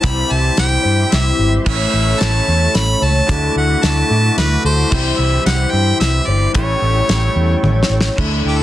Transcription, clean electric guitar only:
0.02 1.64 C3 medium
0.02 1.65 E3 medium
0.02 1.65 G3 medium
0.02 1.65 C4 medium
0.02 1.68 E4 medium
1.65 3.26 A2 medium
1.65 3.27 E3 medium
1.65 3.28 A3 medium
1.65 3.28 C#4 medium
1.65 3.30 E4 loud
3.27 4.89 D3 medium
3.27 4.90 F#3 medium
3.27 4.90 A3 medium
3.27 4.90 D4 medium
3.27 4.93 E4 medium
4.90 6.52 C3 medium
4.90 6.54 E3 loud
4.90 6.53 G3 medium
4.90 6.54 C4 medium
4.90 6.56 E4 medium
6.53 8.15 A2 medium
6.53 8.15 E3 medium
6.53 8.16 G3 medium
6.53 8.17 C#4 medium
6.53 8.17 E4 loud
8.16 8.62 D3 medium
8.16 8.62 A3 medium
8.16 8.62 D4 medium
8.16 8.62 E4 medium

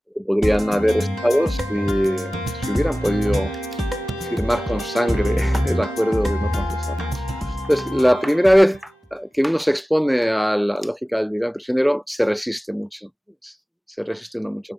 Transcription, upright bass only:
0.42 1.01 D#2 medium
1.01 1.11 G2 medium
1.59 2.46 G2 medium
2.46 2.67 D#2 loud
2.75 3.34 A#1 medium
3.34 3.44 D#2 medium
5.08 5.67 C2 medium
5.67 5.78 F2 medium
6.25 7.13 D#2 medium
7.13 7.33 C2 loud
7.42 8.00 C2 medium
8.00 8.11 F2 medium
9.45 9.66 A#1 medium

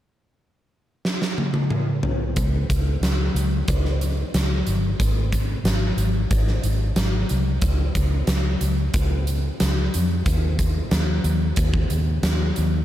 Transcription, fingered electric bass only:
2.37 2.63 C#2 medium
2.69 2.96 C#2 medium
3.01 3.28 C#2 medium
3.34 3.61 C#2 medium
3.68 4.22 C#2 medium
4.34 4.61 C#2 medium
4.67 4.94 G1 medium
5.00 5.53 G#1 medium
5.64 5.91 G#1 medium
5.97 6.24 G#1 medium
6.31 6.58 G#1 medium
6.64 6.91 G#1 medium
6.96 7.23 G#1 medium
7.31 7.57 C2 medium
7.62 7.89 C#2 medium
7.95 8.22 C#2 medium
8.27 8.55 C#2 medium
8.61 8.88 C#2 medium
8.94 9.48 C#2 medium
9.61 9.87 C#2 medium
9.95 10.21 F2 medium
10.26 10.80 D#2 medium
10.91 11.18 D#2 medium
11.24 11.51 D#2 medium
11.57 11.84 D#2 medium
11.91 12.18 D#2 medium
12.23 12.50 D#2 medium
12.58 12.84 D#2 medium

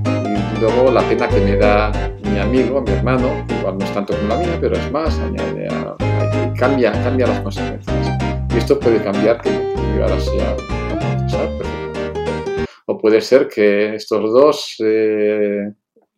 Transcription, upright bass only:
0.00 0.17 G#2 medium
0.35 1.11 A#1 loud
1.30 2.05 G1 loud
2.24 2.49 C2 medium
2.55 2.82 D2 medium
2.86 3.13 C2 medium
3.18 3.93 A#1 medium
4.12 4.87 D#2 medium
5.06 5.81 D#2 medium
6.00 6.75 G#1 loud
6.94 7.69 G1 loud
7.87 8.62 C2 medium
8.81 9.56 G1 medium
9.75 10.50 C2 medium
10.69 10.94 A#1 medium
11.01 11.27 C2 medium
11.32 11.59 D2 medium
11.63 12.38 D#2 medium
12.57 12.66 D#2 medium

